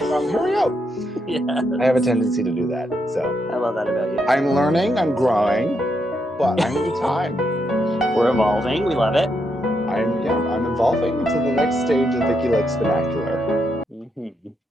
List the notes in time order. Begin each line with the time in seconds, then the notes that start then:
Already playing: B2 F#3 F#4 B4
0.00 D4 F#4 A4
0.33 E4 G#4
0.65 B2
0.97 G#3
1.29 B3
1.62 G#3
1.95 B3
2.59 B2
2.90 D#4 A4
3.23 F#3 B4
3.55 D#4
3.86 F#3 C#5
4.18 D#4 F#4 D#5
4.51 F#2
4.83 D#4
5.16 F#3
5.47 D#4 C#5
5.79 F#3 B4
6.12 D#4
6.43 F#2
6.74 F#3 A4
7.07 C#3
7.39 F#3 B4
7.69 A3 C#5
8.01 F#3 A4 F#5
8.33 C#2
8.66 F#3
8.98 C#3
9.30 F#3
9.63 A3 B4
9.95 F#3 C#5
10.27 E2 E4 B4
10.32 G#4
10.60 B2
10.91 E3 D5
11.23 B3 E5
11.57 G#3 B4 F#5
11.89 B3
12.20 E2 G#4 C#5 E5
12.52 C#3 D5
12.84 E3 E4 G#4 C#5
13.16 C#4
13.47 G#3 E4 G#4 C#5
13.80 C#4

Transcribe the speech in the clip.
From here we go. Yeah. I have a tendency to do that. So I love that about you. I'm learning, I'm growing, but I need time. We're evolving. We love it. I'm yeah, I'm evolving into the next stage of Vicky Licks vernacular. Mhm.